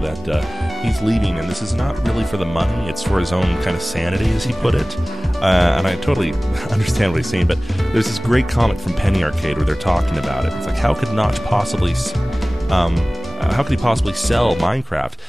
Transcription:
Already playing: G3 B3 D4 F#4
0.15 E2, closed hi-hat
0.32 E2 G3 D4 E4 F#4, kick, closed hi-hat
0.39 E2 G3 B3 D4 F#5, snare, clap
0.43 F#4 G5, closed hi-hat
0.60 E2
0.69 G3 D4 E4 F#4 F#5, open hi-hat
0.87 A1, kick, closed hi-hat
0.96 B1 E5, closed hi-hat
1.15 B1
1.24 G3 D4 E4 F#4, kick, closed hi-hat
1.42 snare, closed hi-hat
1.51 D5, snare, clap, closed hi-hat
1.69 E2
1.78 G3 D4 E4 F#4, kick, closed hi-hat
1.96 A1, closed hi-hat
2.05 B1 A3 B3 D4 F#4 E5, kick, snare, crash
2.13 F#4
2.29 D5 E5
2.60 B1 A3 B3 D4 F#4, kick, snare
3.05 B1 A3 B3 D4 F#4, kick, snare
3.42 B1 A3 B3 D4 F#4 A4, kick, snare, crash
3.70 snare
3.97 snare
4.15 snare
4.24 E1 G3 B3 D4 F#4 B4, kick, closed hi-hat, crash, tambourine
4.42 closed hi-hat
4.52 E2 D5, clap, closed hi-hat, tambourine
4.70 E2 G3 D4 E4 F#4, kick, closed hi-hat
4.79 E2, snare, clap, closed hi-hat, tambourine
4.97 E2, closed hi-hat
5.06 G3 D4 E4 F#4, closed hi-hat, tambourine
5.24 A1, kick, closed hi-hat
5.34 B1 D5, closed hi-hat, tambourine
5.51 B1, snare, closed hi-hat
5.60 G3 D4 E4 F#4 B4, kick, closed hi-hat, tambourine
5.79 snare, closed hi-hat
5.87 G3 B3 D4 F#4, snare, clap, closed hi-hat, tambourine
6.06 E2, closed hi-hat
6.11 G3 G#4
6.15 G3 B3 D4 E4 F#4 A4, closed hi-hat
6.33 A1, closed hi-hat
6.42 B1 A3 B3 D4 F#4, closed hi-hat, tambourine
6.60 closed hi-hat
6.69 B2, clap, closed hi-hat, tambourine
6.87 B2 A3 B3 D4 F#4, kick, closed hi-hat
6.96 B2, snare, clap, closed hi-hat, tambourine
7.14 B2, closed hi-hat
7.23 A3 B3 D4 F#4, closed hi-hat, tambourine
7.42 E2, kick, closed hi-hat
7.51 F#2, kick, closed hi-hat, tambourine
7.69 F#2, snare, closed hi-hat
7.78 A3 B3 D4 F#4 A4, kick, closed hi-hat, tambourine
7.96 snare, closed hi-hat
8.05 A3 B3 D4 A4, snare, clap, closed hi-hat, tambourine
8.24 B2, closed hi-hat
8.33 A3 B3 D4 F#4 A4, kick, closed hi-hat
8.51 D2, closed hi-hat
8.60 E1 G3 B3 D4 F#4 B4, kick, closed hi-hat, tambourine
8.78 closed hi-hat
8.87 E2 D5, clap, closed hi-hat, tambourine
9.05 E2 G3 D4 E4 F#4, kick, closed hi-hat
9.14 E2, snare, clap, closed hi-hat, tambourine
9.32 E2, closed hi-hat
9.42 G3 D4 E4 F#4 D5, closed hi-hat, tambourine
9.60 A1, kick, closed hi-hat
9.69 B1 B4, closed hi-hat, tambourine
9.87 B1, snare, closed hi-hat
9.96 G3 D4 E4 F#4 E5, kick, closed hi-hat, tambourine
10.14 snare, closed hi-hat
10.23 G3 B3 D4 F#4, snare, clap, closed hi-hat, tambourine
10.42 E2, closed hi-hat
10.51 G3 B3 D4 E4 F#4 G4, closed hi-hat
10.69 A1, closed hi-hat
10.78 B1 A3 B3 D4 F#4 D5, closed hi-hat, tambourine
10.96 closed hi-hat
11.05 B2, clap, closed hi-hat, tambourine
11.24 B2 A3 B3 D4 F#4, kick, closed hi-hat
11.33 B2, snare, clap, closed hi-hat, tambourine
11.51 B2, closed hi-hat
11.60 A3 B3 D4 F#4, open hi-hat, tambourine
11.78 F#2, kick, closed hi-hat
11.87 B2, kick, closed hi-hat, tambourine
12.06 snare, closed hi-hat
12.15 B2 A3 B3 D4 F#4 A4, kick, closed hi-hat, tambourine
12.33 B1, snare, closed hi-hat
12.42 B1 A3 B3 D4 F#4, snare, clap, closed hi-hat, tambourine
12.60 A1, closed hi-hat
12.69 A3 B3 D4 F#4 A4, kick, open hi-hat
12.87 B1, closed hi-hat
12.96 E1 G3 B3 D4 F#4 B4, kick, closed hi-hat, tambourine
13.15 closed hi-hat
13.23 E2 D5, clap, closed hi-hat, tambourine
13.42 E2 G3 D4 E4 F#4, kick, closed hi-hat
13.51 E2, snare, clap, closed hi-hat, tambourine
13.69 E2, closed hi-hat
13.78 G3 D4 E4 F#4, closed hi-hat, tambourine
13.96 A1, kick, closed hi-hat
14.05 B1 D5, closed hi-hat, tambourine
14.24 B1, snare, closed hi-hat
14.33 G3 D4 E4 F#4 B4, kick, closed hi-hat, tambourine
14.50 snare, closed hi-hat
14.60 G3 B3 D4 F#4, snare, clap, closed hi-hat, tambourine

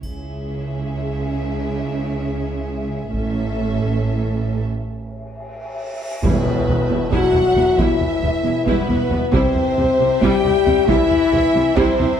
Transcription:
0.02 C#2 C#3 G#3 E4 G#4 E5, taiko, triangle
3.13 A1 A2 A3 C#4 A4 E5, taiko
3.80 taiko
4.68 cymbal swell
6.23 E1 E2 B2 G3 B3 E4 B4 E5, taiko, tam-tam, sub drop
6.46 taiko low
6.68 E1 E2 G3 B3, taiko low
6.89 E1 E2 G3 E4
7.11 E1 E2 F#3 G3 E4 F#4 F#5, taiko
7.33 E1 E2 G3 E4, taiko low
7.56 E1 E2 G3 B3, taiko low
7.77 E1 E2 E3 G3 E4 E5, taiko
8.01 taiko low
8.22 E1 E2 G3 B3, taiko low
8.45 E1 E2 G3 E4
8.66 E1 E2 B2 G3 B3 E4 B4, taiko
8.89 E1 E2 G3 E4, taiko low
9.10 E1 E2 G3 B3, taiko low
9.31 C2 C3 G3 C4 E4 C5 E5, taiko
9.55 taiko low
9.77 C2 C3 G3 C4, taiko low
9.99 C2 C3 G3 E4
10.22 C2 C3 G3 E4 G4 G5, taiko
10.44 C2 C3 G3 E4, taiko low
10.66 C2 C3 G3 C4, taiko low
10.88 C2 C3 E3 G3 E4 E5, taiko
11.11 taiko low
11.33 C2 C3 G3 C4, taiko low
11.55 C2 C3 G3 E4
11.76 C2 C3 G3 C4 E4 C5, taiko
11.99 C2 C3 G3 E4, taiko low

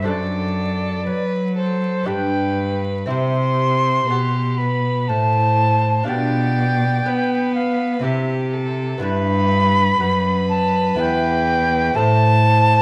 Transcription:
0.02 F#2 C4 D4 A4
0.07 F#2 A4 D5
1.06 F#3 B4
1.56 A4 C5
2.03 B3 D4 G4 G5
2.07 G2 B4
3.06 C3 C4 E4 G4 C5 C6
3.10 C3
4.10 B2 G4
4.58 B4 B5
5.08 A2 C5 A5
6.03 D4 F4 G4 D5 G5
6.08 B2
7.06 B3 B4
7.54 F5
7.99 C4 E4 G4
8.04 C3 G4 E5
8.53 A4
8.98 B3 E4 B4
9.02 G2 B4 B5
10.00 F#2 B4
10.49 A5
10.94 B3 E4 B4
10.98 E2 G5
11.93 C4 E4 A4 A5
11.98 A2 C5

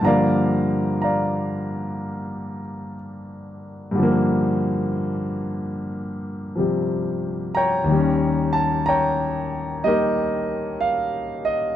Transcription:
0.01 G2 D3 F3 A#5
0.06 A#3 D5 F5
1.02 D5 F5 A#5
3.91 G2 D3
3.99 F3
4.03 A#3
6.55 C3 F3 G3
7.55 C#5 G5 A#5
7.84 D#2 D#3
7.91 G3 C#4
8.53 A5
8.86 C#5 G5 A#5
9.84 G3 A#3 D#4 G4 A#4 D#5
10.80 F5
11.45 D#5

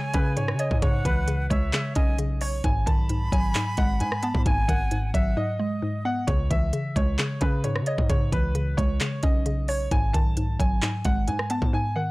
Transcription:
Already playing: C#3 E3 G#3 C#5 G#5
0.14 C#3 C#4 B4, kick, closed hi-hat
0.37 G#2 C#3 C#5, closed hi-hat
0.48 cross-stick
0.54 C#3
0.59 C#5 D#5, closed hi-hat
0.71 G#2, kick
0.82 C#3 C#5 F#5, kick, closed hi-hat
1.05 C#2 E3 B4, kick, closed hi-hat
1.28 C#3, closed hi-hat
1.50 C#2 G#3 C#5 E5, kick, closed hi-hat
1.73 C#3, clap, closed hi-hat
1.95 B1 C#4 D#5 G#5, kick, closed hi-hat
2.18 C#3, closed hi-hat
2.41 C#5, open hi-hat
2.64 G#1 G#2 G#5, kick, closed hi-hat
2.86 B1 D#3 A5 B5, kick, closed hi-hat
3.09 G#2, closed hi-hat
3.32 G#1 F#3 G#5, kick, closed hi-hat
3.55 G#2, clap, closed hi-hat
3.77 G#1 G#3 F#5, kick, closed hi-hat
4.00 G#2 G#5, closed hi-hat
4.12 cross-stick
4.23 B3 A5, closed hi-hat
4.35 G#2, kick
4.46 G#1 G#2 G#5, kick, closed hi-hat
4.68 G#1 D#3 F#5, kick, closed hi-hat
4.91 G#2, closed hi-hat
5.14 G#1 F#3 E5 F#5, kick, closed hi-hat
5.37 G#2 D#5
5.59 G#3 D#5
5.82 G#2
6.05 B3 F#5
6.27 C#2 C#3 C#5, kick, closed hi-hat
6.50 C#2 E3 E5, kick, closed hi-hat
6.73 C#3, closed hi-hat
6.96 C#2 G#3 C#5, kick, closed hi-hat
7.18 C#3, clap, closed hi-hat
7.41 C#3 C#4 B4, kick, closed hi-hat
7.64 G#2 C#3 C#5, closed hi-hat
7.76 cross-stick
7.81 C#3
7.86 C#5 D#5, closed hi-hat
7.98 G#2, kick
8.09 C#3 C#5, kick, closed hi-hat
8.32 C#2 E3 B4, kick, closed hi-hat
8.55 C#3, closed hi-hat
8.77 C#2 G#3 C#5, kick, closed hi-hat
9.00 C#3, clap, closed hi-hat
9.23 B1 C#4 D#5, kick, closed hi-hat
9.46 C#3, closed hi-hat
9.68 C#5, open hi-hat
9.91 G#1 G#2 G#5, kick, closed hi-hat
10.13 B1 D#3 A5, kick, closed hi-hat
10.37 G#2, closed hi-hat
10.59 G#1 F#3 G#5, kick, closed hi-hat
10.82 G#2, clap, closed hi-hat
11.05 G#1 G#3 F#5, kick, closed hi-hat
11.28 G#2 G#5, closed hi-hat
11.39 cross-stick
11.50 B3 A5, closed hi-hat
11.62 G#2, kick
11.73 G#2 G#5
11.96 D#3 F#5

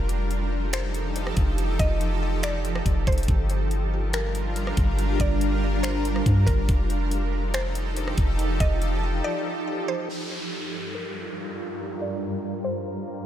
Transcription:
Already playing: F1 F3 D#4 G4 A4
0.09 closed hi-hat
0.31 closed hi-hat
0.73 C5, finger snap, closed hi-hat
0.94 closed hi-hat
1.16 closed hi-hat
1.27 cross-stick
1.37 F1, kick, closed hi-hat
1.58 closed hi-hat
1.79 F1 D#5, kick, closed hi-hat
2.01 closed hi-hat
2.43 D5, finger snap, closed hi-hat
2.65 closed hi-hat
2.75 cross-stick
2.86 F1, kick, closed hi-hat
3.07 F1 C5, kick, closed hi-hat
3.12 closed hi-hat
3.18 closed hi-hat
3.23 closed hi-hat
3.28 G1 G3 D4 F4 A#4, kick, closed hi-hat
3.50 closed hi-hat
3.71 closed hi-hat
4.13 A#4, finger snap, closed hi-hat
4.35 closed hi-hat
4.56 closed hi-hat
4.67 cross-stick
4.77 G1, kick, closed hi-hat
4.99 closed hi-hat
5.20 G1 D5, kick, closed hi-hat
5.41 closed hi-hat
5.83 C5, finger snap, closed hi-hat
6.05 closed hi-hat
6.16 cross-stick
6.26 G2, kick, closed hi-hat
6.46 G1 A#4, kick, closed hi-hat
6.69 F1 F3 D#4 G4 A4, kick, closed hi-hat
6.90 closed hi-hat
7.11 closed hi-hat
7.54 C5, finger snap, closed hi-hat
7.75 closed hi-hat
7.97 closed hi-hat
8.08 cross-stick
8.18 F1, kick, closed hi-hat
8.39 closed hi-hat
8.60 F1 D#5, kick, closed hi-hat
8.82 closed hi-hat
9.24 D5
9.88 C5
10.09 G2 G3 F4 A#4, downlifter
10.95 A#4
12.02 D5
12.64 C5

